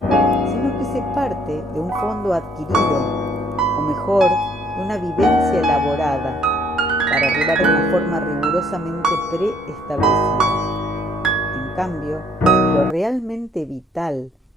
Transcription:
grand piano
Already playing: D#2 G3 B3 C#4 D#4 G4 B4 D#5 G5 B5
0.01 G#1 F#3
0.06 B3 C#4
0.10 D#4 G#4 C#5 F5 G#5
1.89 F#5 B5
1.95 C#6 D#6
2.70 G#1 F3 B3 D#4
2.75 G#4 C#6
3.58 B5
4.21 G#5
5.18 D#2 D#3 C#4
5.22 D#4 A#4 F#5
5.63 G#5
6.43 D#6
6.78 F6
6.89 F#6
7.00 G#6
7.07 A#6
7.13 B6
7.17 C#7
7.23 D#7
7.29 C#7
7.34 A#6
7.41 B6
7.49 A#6
7.56 C#2 G#6
7.60 E3 C#4 G#4 A#4 F#6
8.43 E6
9.05 C#6
9.97 G#1 D#3 D#4 F#4
10.02 G#4 B5
10.40 C#6
11.25 G#6
12.41 B1 D#3 D#4
12.45 F#4 C#5 D#6

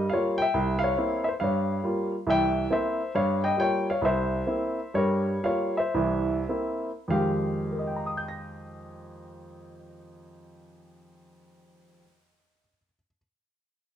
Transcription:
grand piano
Already playing: A#4
0.10 G3 A#3 F4 C#5 F5
0.38 G5
0.42 E5
0.54 C2
0.79 F5
0.84 C#5
0.98 A#3 C4 E4
1.24 E5
1.29 C5
1.40 G2 C#5 F5
1.83 G3 A#3 F4
2.27 C2 E3 E5 G5
2.70 A#3 C4 E4 C5 E5
3.15 G2 C#5 F5
3.44 D#5 G5
3.57 G3 A#3 F4 C#5 G5
3.90 C#5 F5
4.02 C2 C5 E5
4.47 A#3 C4 E4
4.94 G2 G3 A#4 C#5
5.43 G3 A#3 F4 C#5 F5
5.77 C5 E5
5.94 C2 E3
6.49 A#3 C4 E4
7.08 F2 D#3 G#3 G4 F5
7.72 A#4
7.79 D#5
7.87 G5
7.96 A#5
8.06 D#6
8.17 G6
8.28 A#6

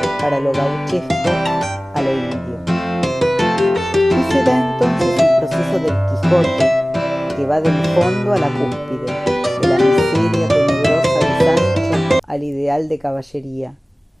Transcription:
steel-string acoustic guitar
Already playing: G2
0.03 B3 G4 B4
0.19 D3
0.54 D3 G3 B3 G4
0.89 C3
1.10 F5
1.24 E3 G3 C4 E4 G5
1.45 A5
1.61 G2 G5
1.96 E3 G3 C4 E4
2.31 F2
2.67 F3 A3 C4 F4
3.03 C3 C5
3.21 B4
3.39 F3 A3 C4 F4 A4
3.58 G4
3.75 F2 A4
3.94 G4
4.10 F3 A3 C4 E4 F4
4.29 C4 F4 A4
4.46 C3
4.82 F3 A3 C4 F4
4.99 C4 F4 C5
5.17 C3 E5
5.51 E3 G3 C4 E4
5.71 C4 E4
5.88 G2
6.23 E3 G3 C4 E4
6.41 C4 E4 C5
6.58 C3 E5
6.94 E3 G3 C4 E4
7.30 G2
7.65 E3 G3 C4 E4
7.84 C5
8.01 B2 B4
8.36 D3 G3 B3 G4
8.55 B3 G4
8.72 D3
9.07 D3 G3 B3 G4
9.26 B3 G4 B4
9.44 B2 D5
9.63 F4
9.79 D3 G3 B3 G4
9.98 B3 G4 A#4
10.15 A2 B4
10.34 C5
10.50 B2 D5
10.68 D#5
10.84 C3 E5
11.04 C5
11.20 E3 G3 C4 E4 A4
11.40 C4 E4 B4
11.57 G2 C5
11.76 E4
11.92 E3 G3 C4 E4 G4
12.11 C4 E4 C5

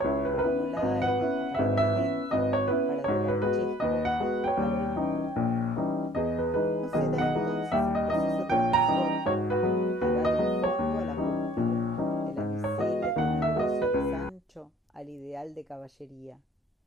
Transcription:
upright piano
0.00 C#2 C#5
0.05 E4
0.25 B4
0.38 A#4 B4
0.44 B3 C#4 E4
0.77 B4 D#5
0.82 G#1
1.02 F#5
1.07 B4
1.20 B3 C#4 E4
1.55 E5
1.59 G#1 G#2 B4
1.77 E5
1.82 B4
1.96 B3 C#4 E4
2.31 G#1 D#5
2.36 B4
2.53 C#5
2.68 B3 C#4 E4 B4
3.04 G#2 F#4 C#5
3.28 B4
3.42 G#3 B3 F#4 B4
3.80 D#2 B4 D#5
4.05 F#5
4.20 G#3 B3 F#4
4.44 C#5 G5
4.57 D#2 G3
4.96 E3 G3 C#4 D#4
5.36 A#1 A#2
5.76 E3 G3 C#4 D#4
6.15 E2 G#4 D#5
6.39 B4
6.54 E3 G#3 D#4 B4
6.93 B1 D#3 G#4 D#5
7.18 D#5 F#5
7.35 E3 G#3 D#4
7.72 D#2 G3 G4 E5
7.95 D#5
8.10 E3 G3 C#4 D#4 D#5
8.50 A#1 A#2 C#5 G5
8.73 G5 A#5
8.88 E3 G3 C#4 D#4
9.26 G#2 F#4 C#5
9.50 F#4 B4
9.63 F#3 G#3 B3
10.01 D#2 F#4 B4
10.25 D#5
10.38 F#3 G#3 B3
10.64 G4 C#5
10.79 D#2
11.17 E3 G3 C#4 D#4
11.57 A#1 A#2
11.98 E3 G3 C#4 D#4
12.38 G#2
12.64 C#5
12.78 G#3 B3 F#4 D#5
13.02 F5
13.16 D#2 D#3 F#5
13.42 E5
13.56 G#3 B3 F#4 D#5
13.82 B4
13.94 C#2

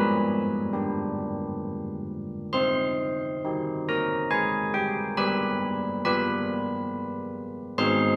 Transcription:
church bells
Already playing: G3 B4 B5
0.73 D4 G4
2.53 C4 C5 C6
3.44 D#4 G4
3.89 A#4 A#5
4.31 G#4 G#5
4.74 G4 G5
5.17 G3 B4 B5
6.05 F4 G4 B4 B5
7.78 G#3 D#4 G#4 C5 C6

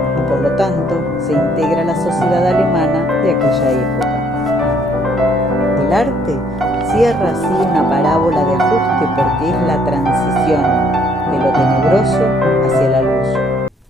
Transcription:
grand piano
Already playing: C2 C5
0.15 E3 G3 B3
0.29 B4
0.43 D5
0.77 E3 G3 B3
0.88 C5
1.06 G2
1.33 E3 G3 B3 E5
1.62 A5
1.95 E3 G3 B3
2.08 G5
2.18 C2 F#5
2.51 A3 D4 E5
2.80 D5
3.09 A3 D4 C5
3.41 C2 E5
3.73 A3 D4
4.01 F#5
4.33 A3 D4
4.46 E5
4.59 B1 D5
4.92 G3 B3 D4
5.05 C5
5.17 E5
5.49 G3 B3 D4
5.60 D5
5.78 B1
6.07 G3 B3 D4
6.61 G3 B3 D4 F#5
6.89 G1 G5
7.22 G3 B3 E4
7.43 A5
7.52 G5
7.60 F#5
7.69 G5
7.75 G3 B3 E4 A5
8.04 A1 B5
8.32 F#3 C4 F#4 A5
8.60 F#5
8.89 F#3 C4 F#4 G5
9.18 B1 A5
9.50 F#3 B3 D#4
10.06 F#3 B3 D#4 G5
10.36 F#2 F#5
10.64 F#3 B3 D#4 F#5
10.94 A5
11.26 F#3 B3 D#4
11.41 G5
11.54 C2 F#5
11.83 E3 G3 G4 E5
12.12 D5
12.41 E3 G3 G4 C5
12.72 C2 E5
13.02 G3 A#3 G4 D5
13.35 C5

